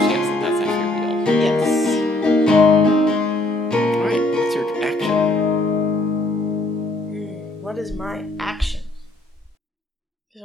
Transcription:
0.07 0.43 C#3 medium
0.07 0.43 F3 medium
0.07 0.44 G#3 medium
0.07 0.43 F4 medium
0.07 0.40 G#4 medium
0.41 0.65 G#3 soft
0.41 0.66 F4 soft
0.41 0.65 G#4 soft
0.65 1.24 F3 soft
0.65 1.25 G#3 medium
0.65 1.26 F4 medium
0.65 1.26 G#4 medium
1.26 1.62 D#3 medium
1.26 1.62 G3 medium
1.26 1.62 A#3 medium
1.26 1.63 D#4 medium
1.26 1.61 G4 medium
1.62 1.84 A#3 soft
1.62 1.85 D#4 soft
1.62 1.85 G4 soft
1.84 2.22 G3 medium
1.84 2.22 A#3 soft
1.84 2.23 D#4 medium
1.84 2.21 G4 medium
2.22 2.47 A#3 soft
2.22 2.47 D#4 soft
2.22 2.46 G4 soft
2.46 2.84 G#2 medium
2.46 2.84 D#3 medium
2.46 2.85 G#3 medium
2.46 2.85 C4 medium
2.46 2.84 D#4 medium
2.46 2.83 G#4 medium
2.84 3.06 G#3 soft
2.84 3.07 C4 soft
2.84 3.08 D#4 soft
2.84 3.08 G#4 soft
3.07 3.70 G#3 soft
3.07 3.71 C4 medium
3.07 3.72 D#4 medium
3.07 3.72 G#4 medium
3.71 4.10 A#2 medium
3.71 4.11 F3 medium
3.71 4.11 C#4 medium
3.71 4.11 F4 medium
3.71 4.09 A#4 medium
4.11 4.33 C#4 soft
4.11 4.34 F4 soft
4.11 4.35 A#4 soft
4.33 4.74 F3 soft
4.33 4.75 C#4 soft
4.33 4.75 F4 soft
4.33 4.73 A#4 soft
4.74 5.02 C#4 soft
4.74 5.01 F4 soft
4.74 5.00 A#4 soft
4.99 8.49 G#2 medium
4.99 8.50 D#3 medium
4.99 8.51 G#3 medium
5.04 8.54 C4 medium
5.04 8.54 D#4 medium
5.04 8.56 G#4 medium

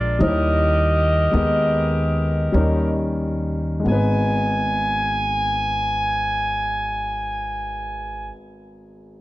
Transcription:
0.00 0.17 A#1 medium
0.00 0.17 A#2 soft
0.00 0.11 G#3 medium
0.00 0.12 D4 medium
0.00 0.18 D4 medium
0.00 0.13 F4 medium
0.00 0.18 F4 medium
0.00 0.13 A#4 medium
0.00 0.18 D5 medium
0.19 1.30 D#2 medium
0.19 1.30 D#3 medium
0.19 1.24 G3 medium
0.19 1.24 D#4 medium
0.19 1.25 E4 medium
0.19 2.93 G4 medium
0.19 2.93 A#4 medium
0.19 0.28 C5 medium
0.19 2.96 D#5 medium
0.29 1.29 C#5 medium
1.31 2.50 D#2 medium
1.31 2.50 D#3 medium
1.31 2.43 G#3 medium
1.31 2.44 B3 medium
1.31 2.44 D#4 medium
1.31 2.45 D#5 medium
2.52 3.82 D#2 medium
2.52 3.82 D#3 medium
2.52 3.74 G3 medium
2.52 3.75 C#4 medium
2.52 3.75 D#4 medium
2.52 3.76 A#4 medium
3.80 8.23 G#3 medium
3.84 8.29 G#1 medium
3.84 8.27 B3 medium
3.84 8.31 D#4 medium
3.84 8.30 G#5 medium
3.92 8.35 B4 medium

